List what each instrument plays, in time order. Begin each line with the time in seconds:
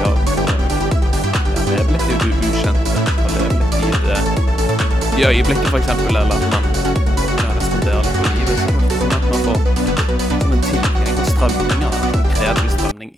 Already playing: analog synth pad G3 D4 E4 B4 D5
0.05 synth pluck E4, supersaw synth D5, digital synth lead D6, kick, closed hi-hat, tambourine
0.16 analog synth bass G1, synth pluck B3, supersaw synth G4, digital synth lead G5, tambourine
0.26 analog synth bass G1, synth pluck D4, supersaw synth C#5, digital synth lead C#6, open hi-hat, tambourine
0.37 analog synth bass G1, synth pluck E4, supersaw synth G4, digital synth lead G5, closed hi-hat, tambourine
0.48 kick, clap, closed hi-hat, tambourine
0.59 analog synth bass E1, synth pluck B3, supersaw synth G4, digital synth lead G5, tambourine
0.70 analog synth bass G1, synth pluck D4, supersaw synth G4, digital synth lead G5, open hi-hat, tambourine
0.80 analog synth bass G1, supersaw synth G4, digital synth lead G5, closed hi-hat, tambourine
0.91 synth pluck E4, supersaw synth E5, digital synth lead E6, kick, closed hi-hat, tambourine
1.02 analog synth bass G1, synth pluck B3, supersaw synth G4, digital synth lead G5, closed hi-hat, tambourine
1.13 analog synth bass G1, synth pluck D4, supersaw synth G4, digital synth lead G5, open hi-hat, tambourine
1.23 analog synth bass G2, synth pluck E4, supersaw synth G4, digital synth lead G5, closed hi-hat, tambourine
1.34 synth pluck B3, supersaw synth F#5, digital synth lead F#6, kick, clap, closed hi-hat, tambourine
1.45 analog synth bass G1, synth pluck D4, supersaw synth G4, digital synth lead G5, closed hi-hat, tambourine
1.56 analog synth bass G1, synth pluck E4, supersaw synth G4, digital synth lead G5, open hi-hat, tambourine
1.67 analog synth bass G2, synth pluck B3, supersaw synth G4, digital synth lead G5, closed hi-hat, tambourine
1.77 analog synth pad E3 A3 C#4 A4 C#5, synth pluck A3, supersaw synth C#5, digital synth lead C#6, kick, closed hi-hat, tambourine
1.88 analog synth bass A1, synth pluck C#4, supersaw synth E4, digital synth lead E5, tambourine
1.99 analog synth bass A1, synth pluck E4, supersaw synth B4, digital synth lead B5, open hi-hat, tambourine
2.10 analog synth bass A1, synth pluck A3, supersaw synth E4, digital synth lead E5, closed hi-hat, tambourine
2.21 synth pluck C#4, kick, clap, closed hi-hat, tambourine
2.31 analog synth bass G1, supersaw synth E4, digital synth lead E5, tambourine
2.42 analog synth bass A1, supersaw synth E4, synth pluck E4, digital synth lead E5, open hi-hat, tambourine
2.53 analog synth bass A1, supersaw synth E4, digital synth lead E5, closed hi-hat, tambourine
2.64 supersaw synth B4, digital synth lead B5, kick, closed hi-hat, tambourine
2.74 analog synth bass A1, synth pluck A3, supersaw synth E4, digital synth lead E5, tambourine
2.85 analog synth bass A1, synth pluck C#4, supersaw synth E4, digital synth lead E5, open hi-hat, tambourine
2.96 analog synth bass A2, supersaw synth E4, digital synth lead E5, clap, closed hi-hat, tambourine
3.07 supersaw synth B4, digital synth lead B5, kick, clap, closed hi-hat, tambourine
3.18 analog synth bass A1, synth pluck E4, supersaw synth E4, digital synth lead E5, closed hi-hat, tambourine
3.29 analog synth bass A1, synth pluck A3, supersaw synth E4, digital synth lead E5, open hi-hat, tambourine
3.39 analog synth bass A1, synth pluck C#4, supersaw synth E4, digital synth lead E5, closed hi-hat, tambourine
3.50 synth pluck E4, supersaw synth E5, digital synth lead E6, kick, closed hi-hat, tambourine
3.61 analog synth bass A1, synth pluck A3, supersaw synth A4, digital synth lead A5, tambourine
3.72 analog synth bass A1, synth pluck C#4, supersaw synth D5, digital synth lead D6, open hi-hat, tambourine
3.82 analog synth bass A1, synth pluck E4, supersaw synth A4, digital synth lead A5, closed hi-hat, tambourine
3.93 kick, clap, closed hi-hat, tambourine
4.04 analog synth bass G1, synth pluck A3, supersaw synth A4, digital synth lead A5, tambourine
4.15 analog synth bass A1, synth pluck C#4, supersaw synth A4, digital synth lead A5, open hi-hat, tambourine
4.26 analog synth bass A1, supersaw synth A4, digital synth lead A5, closed hi-hat, tambourine
4.36 synth pluck E4, supersaw synth C#5, digital synth lead C#6, kick, closed hi-hat, tambourine
4.47 analog synth bass A1, synth pluck A3, supersaw synth A4, digital synth lead A5, tambourine
4.58 analog synth bass A1, synth pluck C#4, supersaw synth A4, digital synth lead A5, open hi-hat, tambourine
4.69 analog synth bass A2, synth pluck E4, supersaw synth A4, digital synth lead A5, closed hi-hat, tambourine
4.80 synth pluck A3, supersaw synth C#5, digital synth lead C#6, kick, clap, closed hi-hat, tambourine
4.91 analog synth bass A1, synth pluck C#4, supersaw synth A4, digital synth lead A5, closed hi-hat, tambourine
5.01 analog synth bass A1, synth pluck E4, supersaw synth A4, digital synth lead A5, open hi-hat, tambourine
5.12 analog synth bass A1, synth pluck A3, supersaw synth A4, digital synth lead A5, closed hi-hat, tambourine
5.23 analog synth pad F#3 C#4, synth pluck A3, supersaw synth C#5, digital synth lead C#6, kick, closed hi-hat, tambourine
5.34 analog synth bass F#1, synth pluck C#4, supersaw synth F#4, digital synth lead F#5, tambourine
5.44 analog synth bass F#1, synth pluck F#4, supersaw synth B4, digital synth lead B5, open hi-hat, tambourine
5.55 analog synth bass F#1, synth pluck A3, supersaw synth F#4, digital synth lead F#5, closed hi-hat, tambourine
5.66 synth pluck C#4, kick, clap, closed hi-hat, tambourine
5.77 analog synth bass E1, supersaw synth F#4, digital synth lead F#5, tambourine
5.88 analog synth bass F#1, supersaw synth F#4, synth pluck F#4, digital synth lead F#5, open hi-hat, tambourine
5.98 analog synth bass F#1, supersaw synth F#4, digital synth lead F#5, closed hi-hat, tambourine
6.09 supersaw synth B4, digital synth lead B5, kick, closed hi-hat, tambourine
6.20 analog synth bass F#1, synth pluck A3, supersaw synth F#4, digital synth lead F#5, tambourine
6.31 analog synth bass F#1, synth pluck C#4, supersaw synth F#4, digital synth lead F#5, open hi-hat, tambourine
6.41 analog synth bass F#2, supersaw synth F#4, digital synth lead F#5, clap, closed hi-hat, tambourine
6.52 supersaw synth B4, digital synth lead B5, kick, clap, closed hi-hat, tambourine
6.63 analog synth bass F#1, synth pluck F#4, supersaw synth F#4, digital synth lead F#5, closed hi-hat, tambourine
6.74 analog synth bass F#1, synth pluck A3, supersaw synth F#4, digital synth lead F#5, open hi-hat, tambourine
6.85 analog synth bass F#1, synth pluck C#4, supersaw synth F#4, digital synth lead F#5, closed hi-hat, tambourine
6.95 synth pluck F#4, supersaw synth C#5, digital synth lead C#6, kick, closed hi-hat, tambourine
7.06 analog synth bass F#1, synth pluck A3, supersaw synth F#4, digital synth lead F#5, closed hi-hat, tambourine
7.17 analog synth bass F#1, synth pluck C#4, supersaw synth B4, digital synth lead B5, open hi-hat, tambourine
7.28 analog synth bass F#1, synth pluck F#4, supersaw synth F#4, digital synth lead F#5, closed hi-hat, tambourine
7.39 kick, clap, closed hi-hat, tambourine
7.50 analog synth bass E1, synth pluck A3, supersaw synth F#4, digital synth lead F#5, closed hi-hat, tambourine
7.60 analog synth bass F#1, synth pluck C#4, supersaw synth F#4, digital synth lead F#5, open hi-hat, tambourine
7.71 analog synth bass F#1, supersaw synth F#4, digital synth lead F#5, closed hi-hat, tambourine
7.82 synth pluck F#4, supersaw synth A4, digital synth lead A5, kick, closed hi-hat, tambourine, reverse cymbal
7.93 analog synth bass F#1, synth pluck A3, supersaw synth F#4, digital synth lead F#5, closed hi-hat, tambourine
8.03 analog synth bass F#1, synth pluck C#4, supersaw synth F#4, digital synth lead F#5, open hi-hat, tambourine
8.14 analog synth bass F#2, synth pluck F#4, supersaw synth F#4, digital synth lead F#5, closed hi-hat, tambourine
8.25 synth pluck A3, supersaw synth F#4, digital synth lead F#5, kick, clap, closed hi-hat, tambourine
8.36 analog synth bass F#1, synth pluck C#4, supersaw synth F#4, digital synth lead F#5, closed hi-hat, tambourine
8.46 analog synth bass F#1, supersaw synth F#4, synth pluck F#4, digital synth lead F#5, open hi-hat, tambourine
8.57 analog synth bass F#2, synth pluck A3, supersaw synth F#4, digital synth lead F#5, closed hi-hat, tambourine
8.68 analog synth pad B3 D4 B4 D5, synth pluck B3, supersaw synth B4, digital synth lead B5, kick, closed hi-hat, tambourine
8.79 analog synth bass B1, supersaw synth B3, synth pluck D4, digital synth lead B4, tambourine
8.90 analog synth bass B1, synth pluck F#4, supersaw synth A4, digital synth lead A5, open hi-hat, tambourine
9.01 analog synth bass B1, supersaw synth B3, synth pluck B3, digital synth lead B4, closed hi-hat, tambourine
9.11 synth pluck D4, kick, clap, closed hi-hat, tambourine
9.22 analog synth bass A1, supersaw synth B3, digital synth lead B4, tambourine
9.33 analog synth bass B1, supersaw synth B3, synth pluck F#4, digital synth lead B4, open hi-hat, tambourine
9.44 analog synth bass B1, supersaw synth B3, digital synth lead B4, closed hi-hat, tambourine
9.55 supersaw synth A4, digital synth lead A5, kick, closed hi-hat, tambourine
9.65 analog synth bass B1, synth pluck B3, supersaw synth B3, digital synth lead B4, tambourine
9.76 analog synth bass B1, supersaw synth B3, synth pluck D4, digital synth lead B4, open hi-hat, tambourine
9.87 analog synth bass F#1, supersaw synth B3, digital synth lead B4, clap, closed hi-hat, tambourine
9.98 supersaw synth A4, digital synth lead A5, kick, clap, closed hi-hat, tambourine
10.08 analog synth bass B1, supersaw synth B3, synth pluck F#4, digital synth lead B4, closed hi-hat, tambourine
10.19 analog synth bass B1, synth pluck B3, supersaw synth B3, digital synth lead B4, open hi-hat, tambourine
10.30 analog synth bass B1, supersaw synth B3, synth pluck D4, digital synth lead B4, closed hi-hat, tambourine
10.41 synth pluck F#4, supersaw synth D5, digital synth lead D6, kick, closed hi-hat, tambourine
10.52 analog synth bass B1, synth pluck B3, supersaw synth F#4, digital synth lead F#5, tambourine
10.62 analog synth bass B1, synth pluck D4, supersaw synth C#5, digital synth lead C#6, open hi-hat, tambourine
10.73 analog synth bass B1, synth pluck F#4, supersaw synth F#4, digital synth lead F#5, closed hi-hat, tambourine
10.84 kick, clap, closed hi-hat, tambourine
10.95 analog synth bass A1, synth pluck B3, supersaw synth F#4, digital synth lead F#5, tambourine
11.06 analog synth bass B1, synth pluck D4, supersaw synth F#4, digital synth lead F#5, open hi-hat, tambourine
11.16 analog synth bass B1, supersaw synth F#4, digital synth lead F#5, closed hi-hat, tambourine
11.27 synth pluck F#4, supersaw synth C#5, digital synth lead C#6, kick, closed hi-hat, tambourine
11.38 analog synth bass B1, synth pluck B3, supersaw synth F#4, digital synth lead F#5, tambourine
11.49 analog synth bass B1, synth pluck D4, supersaw synth F#4, digital synth lead F#5, open hi-hat, tambourine
11.60 analog synth bass F#1, synth pluck F#4, supersaw synth F#4, digital synth lead F#5, closed hi-hat, tambourine
11.70 synth pluck B3, supersaw synth C#5, digital synth lead C#6, kick, clap, closed hi-hat, tambourine
11.81 analog synth bass B1, synth pluck D4, supersaw synth F#4, digital synth lead F#5, closed hi-hat, tambourine
11.92 analog synth bass B1, synth pluck F#4, supersaw synth F#4, digital synth lead F#5, open hi-hat, tambourine
12.03 analog synth bass B1, synth pluck B3, supersaw synth F#4, digital synth lead F#5, closed hi-hat, tambourine
12.13 analog synth pad G3 E4, synth pluck B3, supersaw synth E5, digital synth lead E6, kick, closed hi-hat, tambourine
12.24 analog synth bass G1, synth pluck D4, supersaw synth G4, digital synth lead G5, tambourine
12.35 analog synth bass G1, synth pluck E4, supersaw synth D5, digital synth lead D6, open hi-hat, tambourine
12.46 analog synth bass G1, synth pluck B3, supersaw synth G4, digital synth lead G5, closed hi-hat, tambourine
12.57 synth pluck D4, kick, clap, closed hi-hat, tambourine
12.67 analog synth bass E1, supersaw synth G4, digital synth lead G5, tambourine
12.78 analog synth bass G1, synth pluck E4, supersaw synth G4, digital synth lead G5, open hi-hat, tambourine